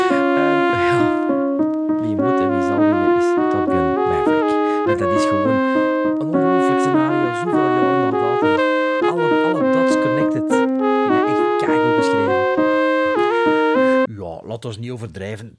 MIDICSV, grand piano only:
0, 0, Header, 1, 2, 480
1, 0, Start_track
1, 0, Tempo, 593472
1, 85, Time_signature, 7, 3, 24, 8
1, 11370, End_track
2, 0, Start_track
2, 0, Title_t, "Grand piano"
2, 0, Program_c, 0, 0
2, 83, Note_on_c, 0, 61, 84
2, 505, Note_off_c, 0, 61, 0
2, 562, Note_on_c, 0, 65, 71
2, 773, Note_off_c, 0, 65, 0
2, 805, Note_on_c, 0, 63, 72
2, 1015, Note_off_c, 0, 63, 0
2, 1044, Note_on_c, 0, 61, 81
2, 1254, Note_off_c, 0, 61, 0
2, 1285, Note_on_c, 0, 63, 71
2, 1495, Note_off_c, 0, 63, 0
2, 1527, Note_on_c, 0, 63, 74
2, 1736, Note_off_c, 0, 63, 0
2, 1768, Note_on_c, 0, 61, 74
2, 2188, Note_off_c, 0, 61, 0
2, 2243, Note_on_c, 0, 63, 67
2, 2455, Note_off_c, 0, 63, 0
2, 2483, Note_on_c, 0, 65, 70
2, 2695, Note_off_c, 0, 65, 0
2, 2725, Note_on_c, 0, 63, 70
2, 2936, Note_off_c, 0, 63, 0
2, 2968, Note_on_c, 0, 61, 66
2, 3178, Note_off_c, 0, 61, 0
2, 3207, Note_on_c, 0, 66, 72
2, 3417, Note_off_c, 0, 66, 0
2, 3448, Note_on_c, 0, 63, 78
2, 3870, Note_off_c, 0, 63, 0
2, 3929, Note_on_c, 0, 65, 67
2, 4139, Note_off_c, 0, 65, 0
2, 4169, Note_on_c, 0, 63, 68
2, 4379, Note_off_c, 0, 63, 0
2, 4408, Note_on_c, 0, 60, 70
2, 4619, Note_off_c, 0, 60, 0
2, 4651, Note_on_c, 0, 63, 68
2, 4861, Note_off_c, 0, 63, 0
2, 4890, Note_on_c, 0, 63, 63
2, 5100, Note_off_c, 0, 63, 0
2, 5127, Note_on_c, 0, 61, 82
2, 5550, Note_off_c, 0, 61, 0
2, 5609, Note_on_c, 0, 63, 73
2, 5821, Note_off_c, 0, 63, 0
2, 5847, Note_on_c, 0, 65, 70
2, 6060, Note_off_c, 0, 65, 0
2, 6088, Note_on_c, 0, 63, 80
2, 6300, Note_off_c, 0, 63, 0
2, 6324, Note_on_c, 0, 61, 65
2, 6538, Note_off_c, 0, 61, 0
2, 6567, Note_on_c, 0, 66, 68
2, 6780, Note_off_c, 0, 66, 0
2, 6809, Note_on_c, 0, 63, 78
2, 7232, Note_off_c, 0, 63, 0
2, 7289, Note_on_c, 0, 65, 70
2, 7501, Note_off_c, 0, 65, 0
2, 7529, Note_on_c, 0, 63, 68
2, 7741, Note_off_c, 0, 63, 0
2, 7767, Note_on_c, 0, 60, 72
2, 7980, Note_off_c, 0, 60, 0
2, 8009, Note_on_c, 0, 63, 68
2, 8221, Note_off_c, 0, 63, 0
2, 8250, Note_on_c, 0, 63, 68
2, 8462, Note_off_c, 0, 63, 0
2, 8491, Note_on_c, 0, 60, 77
2, 8913, Note_off_c, 0, 60, 0
2, 8973, Note_on_c, 0, 63, 65
2, 9183, Note_off_c, 0, 63, 0
2, 9210, Note_on_c, 0, 65, 65
2, 9421, Note_off_c, 0, 65, 0
2, 9445, Note_on_c, 0, 63, 78
2, 9658, Note_off_c, 0, 63, 0
2, 9689, Note_on_c, 0, 61, 68
2, 9900, Note_off_c, 0, 61, 0
2, 9926, Note_on_c, 0, 66, 67
2, 10139, Note_off_c, 0, 66, 0
2, 10169, Note_on_c, 0, 63, 83
2, 10590, Note_off_c, 0, 63, 0
2, 10648, Note_on_c, 0, 65, 66
2, 10858, Note_off_c, 0, 65, 0
2, 10886, Note_on_c, 0, 63, 72
2, 11097, Note_off_c, 0, 63, 0
2, 11124, Note_on_c, 0, 60, 78
2, 11335, Note_off_c, 0, 60, 0
2, 11370, End_track
0, 0, End_of_file